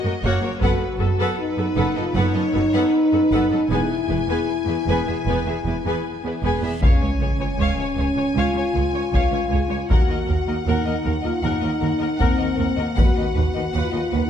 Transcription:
Already playing: F#4 D#5
0.03 F#2 A#3 F#4 A#4
0.22 F#1 F#2 A#3 F#4 C#5 F#5
0.42 F#2 A#3 F#4 A#4 C#5
0.60 F#1 F#2 B3 F#4 A4 B4 F#5, taiko
0.99 F#1 F#2 B3 F#4 A4 B4
1.18 F#2 B3 A4 B4 F#5
1.37 D#4 B4
1.57 F#2 B3 F#4 A4 B4
1.76 F#1 F#2 B3 A4 B4 F#5
1.95 F#2 B3 F4 A4 D#5
2.14 F#1 F#2 B3 D#4 A4 B4 C#5 F#5
2.34 F#2 B3 A4 D#5
2.53 F#1 F#2 B3 F#4 A4 B4
2.73 F#2 B3 A4 B4 F#5
2.92 B4
3.12 F#2 B3 F#4 A4 B4
3.32 F#1 F#2 B3 A4 B4 F#5
3.50 F#2 B3 A4 D#5
3.69 E1 E2 B3 E4 G#4 B4 G#5, reverse cymbal
4.09 E1 E2 B3 E4 G#4 B4
4.28 E2 B3 G#4 B4 G#5
4.66 E2 B3 E4 G#4 B4
4.87 E1 E2 B3 G#4 B4 G#5
5.07 E2 B3 G#4 E5
5.26 E1 E2 B3 G#4 B4 G#5
5.46 E2 B3 G#4 E5
5.65 E1 E2 B3 E4 G#4 B4
5.85 E2 B3 G#4 B4 G#5
6.24 E2 B3 E4 G#4 B4
6.43 E1 E2 B3 G#4 B4 G#5
6.62 E2 B3 G#4 E5
6.81 C#2 C#4 C#5 F5 G#5, taiko, sub drop
7.02 C#2 C#5
7.20 C#2 G#4 C#5
7.39 C#2 C#5
7.58 C#2 C#5 F5
7.76 C#2 C#5
7.80 C#5
7.96 C#2 G#4 C#5
8.15 C#2 C#5
8.35 C#2 F4 C#5 F5
8.54 C#2 C#5
8.73 C#2 G#4 C#5
8.93 C#2 C#5
9.12 C#2 C#5 F5, taiko
9.31 C#2 C#5
9.49 C#2 G#4 C#5
9.69 C#2 C#5
9.89 D#2 F#4 A#4 F#5, taiko
10.08 D#2 A#4 D#5
10.27 D#2 A#4
10.47 D#2 A#4 D#5
10.66 D#2 D#4 A#4 F#5
10.85 D#2 A#4 D#5
11.04 D#2 A#4
11.22 D#2 F4 A#4 D#5
11.41 D#2 D#4 A#4 F#5
11.61 D#2 A#4 D#5
11.79 D#2 A#4
11.98 D#2 A#4 D#5
12.17 D#2 C4 A#4 F#5
12.21 D#2, taiko
12.37 D#2 A#4 D#5
12.54 D#2 A#4
12.59 D#2 A#4
12.76 D#2 A#4 D#5
12.82 A#3
12.96 D#2 B4 F#5, taiko
13.00 F#4
13.15 D#2 B4 D#5
13.34 D#2 B4
13.54 D#2 B4 D#5
13.73 D#2 F4 B4 F#5
13.92 D#2 B4 D#5
14.12 D#2 D#4 B4

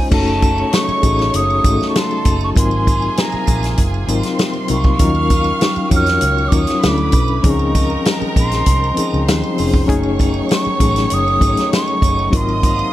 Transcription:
Already playing: G#3 C#4 D#4 F4 C5
0.10 F#1 C#3 A3 C#4 D#4 F#4 A4 C#5 A5 C#6, kick, crash, muted triangle
0.28 muted triangle
0.42 kick, closed hi-hat, triangle
0.58 muted triangle
0.73 C#6, snare, closed hi-hat, muted triangle
0.88 muted fingered electric bass stroke, muted triangle
1.02 A1 C#4 D#4 F#4 G#4 A4, kick, closed hi-hat, triangle
1.19 snare, muted triangle
1.34 F#1 D#6, closed hi-hat, muted triangle
1.50 muted triangle
1.63 G#1 A3 C#4 D#4 F#4 G#4, kick, closed hi-hat, triangle
1.73 A4
1.81 snare, muted triangle
1.90 C#6
1.94 A4 A5 C6, snare, closed hi-hat, muted triangle
2.11 muted triangle
2.25 F#1, kick, closed hi-hat, triangle
2.41 C#6, muted triangle
2.54 G#1 C3 F#3 A#3 C4 D#4 F4 G#4 A#4 G#5 C6, kick, closed hi-hat, muted triangle
2.71 muted triangle
2.87 kick, closed hi-hat, triangle
3.02 muted triangle
3.17 A#5, snare, closed hi-hat, muted triangle
3.32 muted fingered electric bass stroke, muted triangle
3.47 A#1, kick, closed hi-hat, triangle
3.63 snare, closed hi-hat, muted triangle
3.77 F#1, kick, closed hi-hat, muted triangle
3.94 muted triangle
4.07 G#1 F#3 C4 D#4 F4 A#4 C6, closed hi-hat, triangle
4.23 snare, closed hi-hat, muted triangle
4.39 snare, closed hi-hat, muted triangle
4.54 muted triangle
4.67 C2 F#3 C4 D#4 F4, closed hi-hat, triangle
4.71 A#4 C#6
4.84 kick, muted triangle
4.98 D#2 D#3 F3 C#4 D#4 F4 A#4 F5 F6, kick, closed hi-hat, muted triangle
5.04 F#3
5.15 muted triangle
5.30 kick, closed hi-hat, triangle
5.44 muted triangle
5.61 snare, closed hi-hat, muted triangle
5.76 muted fingered electric bass stroke, muted triangle
5.89 F2 C#4 D#4 F4 F#4 A#4 C#5 C#6, kick, closed hi-hat, triangle
5.96 F6
6.06 snare, closed hi-hat, muted triangle
6.21 C#2, closed hi-hat, muted triangle
6.38 muted triangle
6.48 D#2 F#3 C#4 D#4 D6, kick, closed hi-hat
6.53 F4 A#4, triangle
6.58 D#6
6.67 snare, closed hi-hat, muted triangle
6.81 D2 D3 F#3 C#4 D4 E4 A4 B4 B5, snare, closed hi-hat, muted triangle
6.85 E4 D6
6.98 muted triangle
7.12 B1, kick, closed hi-hat, triangle
7.28 muted triangle
7.42 C#2 D#3 F3 G#3 C4 C#4 D#4 G#4 A#4 A#5, kick, closed hi-hat, muted triangle
7.50 C#6
7.59 muted triangle
7.75 kick, closed hi-hat, triangle
7.90 muted triangle
8.05 snare, closed hi-hat, muted triangle
8.22 muted fingered electric bass stroke, muted triangle
8.36 A#1 C6, kick, closed hi-hat, triangle
8.52 snare, closed hi-hat, muted triangle
8.66 C2, kick, closed hi-hat, muted triangle
8.84 muted triangle
8.95 F3 C4 C#4 D#4 G#4, muted fingered electric bass stroke, closed hi-hat
8.99 triangle
9.14 C#2, muted triangle
9.27 D#2 C5 C6, snare, closed hi-hat, muted triangle
9.44 muted triangle
9.56 F1 F3 C4 C#4 D#4 G#4, open hi-hat, triangle
9.74 kick, muted triangle
9.86 F#1 F#3 A3 C#4 D#4 G#4 C#5 C#6, kick, closed hi-hat, muted triangle
10.03 muted triangle
10.19 kick, closed hi-hat, triangle
10.34 muted triangle
10.49 snare, closed hi-hat, muted triangle
10.53 C#6
10.65 muted fingered electric bass stroke, muted triangle
10.79 A1 F#3 A3 C#4 D#4 G#4, kick, closed hi-hat, triangle
10.96 snare, closed hi-hat, muted triangle
11.10 F#1 D#6, closed hi-hat, muted triangle
11.28 muted triangle
11.39 G#1 F#3 A3 C#4 D#4 G#4, kick, closed hi-hat, triangle
11.57 snare, closed hi-hat, muted triangle
11.73 C#6, snare, closed hi-hat, muted triangle
11.88 muted triangle
12.02 F#1, kick, closed hi-hat, triangle
12.19 muted triangle
12.30 G#1 C3 F#3 A#3 C4 D#4 F4 A#4 D#5 D#6, kick, closed hi-hat, muted triangle
12.37 C6
12.49 muted triangle
12.63 kick, closed hi-hat, triangle
12.79 muted triangle

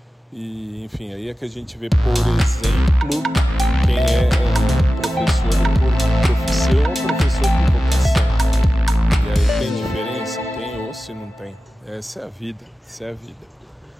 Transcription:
1.92 A1 E3 A3 C4, kick
2.16 A1, open hi-hat
2.40 kick, clap
2.53 A4
2.64 G1, open hi-hat
2.77 C2
2.88 kick
3.01 high woodblock
3.12 E5, open hi-hat
3.25 high woodblock
3.36 kick, clap
3.49 A1
3.59 G5 A5, open hi-hat
3.73 C2
3.84 kick
3.97 E5
4.08 open hi-hat
4.21 kick
4.32 kick, clap
4.45 A1
4.56 open hi-hat, high woodblock
4.69 C2, open hi-hat
4.80 kick
5.04 open hi-hat, high woodblock
5.17 G5
5.28 kick, clap
5.41 G1
5.52 open hi-hat
5.65 high woodblock
5.76 A1, kick
6.00 A1, open hi-hat
6.24 kick, clap
6.48 G1, open hi-hat
6.61 C2
6.72 kick
6.85 high woodblock
6.96 open hi-hat
7.09 high woodblock
7.20 kick, clap
7.33 A1
7.44 G5, open hi-hat
7.57 C2
7.68 kick
7.92 open hi-hat
8.05 E5, kick
8.16 kick, clap
8.29 A1
8.40 open hi-hat, high woodblock
8.53 A1, open hi-hat
8.64 kick
8.88 open hi-hat, high woodblock
9.01 A1
9.12 kick, clap
9.36 A1 A2 A3 C4 E4, kick, crash
9.44 A4
9.49 D5
9.75 E5
9.81 A5

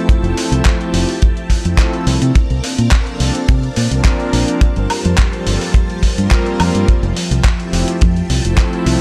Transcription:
Already playing: F3 A3 C4 E4 A4 E5 G5 A5
0.09 kick, closed hi-hat
0.23 F1, closed hi-hat
0.37 open hi-hat
0.52 C2, closed hi-hat
0.65 kick, clap, closed hi-hat
0.80 F3 A3 C4 E4 G4, closed hi-hat
0.93 F1 F3 A3 C4 E4 G4, open hi-hat
1.09 open hi-hat
1.22 kick, closed hi-hat
1.37 closed hi-hat
1.50 kick, open hi-hat
1.65 F2 F3 A3 C4 E4 A4, closed hi-hat
1.77 kick, clap, closed hi-hat
1.93 closed hi-hat
2.07 C2 C4 A#4 D5 F5 A5, open hi-hat
2.22 C3, closed hi-hat
2.35 kick, closed hi-hat
2.50 C2, closed hi-hat
2.64 open hi-hat
2.78 A#2, closed hi-hat
2.91 kick, clap, closed hi-hat
3.07 F3 A#3 C4 D4 A4, closed hi-hat
3.20 C2 F3 A#3 C4 D4 A4, open hi-hat
3.35 closed hi-hat
3.48 C3, kick, closed hi-hat
3.63 closed hi-hat
3.76 A#2, open hi-hat
3.91 C2 F3 A#3 C4 D4 A#4, closed hi-hat
4.05 kick, clap, closed hi-hat
4.20 closed hi-hat
4.33 A#1, open hi-hat
4.48 closed hi-hat
4.61 F3 G3 C5 A5, muted fingered electric bass stroke, kick, closed hi-hat
4.76 G1, closed hi-hat
4.90 open hi-hat, high woodblock
5.05 F2, closed hi-hat
5.18 kick, clap, closed hi-hat
5.33 G3 A#3 C4 F4 A4, closed hi-hat
5.46 G1 G3 A#3 C4 F4 A4, open hi-hat
5.61 open hi-hat
5.74 kick, closed hi-hat
5.90 closed hi-hat
6.03 kick, open hi-hat
6.17 G2 G3 A#3 C4 F4 A#4, closed hi-hat
6.31 kick, clap, closed hi-hat
6.46 closed hi-hat
6.60 F2, open hi-hat, high woodblock
6.75 G2, closed hi-hat
6.88 E5 G5 A5, kick, closed hi-hat
7.03 F1, closed hi-hat
7.17 open hi-hat
7.31 C2, closed hi-hat
7.44 kick, clap, closed hi-hat
7.59 F3 A3 C4 E4 G4, closed hi-hat
7.72 F1 F3 A3 C4 E4 G4, open hi-hat
7.88 closed hi-hat
8.01 F2, kick, closed hi-hat
8.16 closed hi-hat
8.30 C2, open hi-hat
8.43 F1 F3 A3 C4 E4 A4, closed hi-hat
8.57 kick, clap, closed hi-hat
8.73 closed hi-hat
8.86 C2, open hi-hat

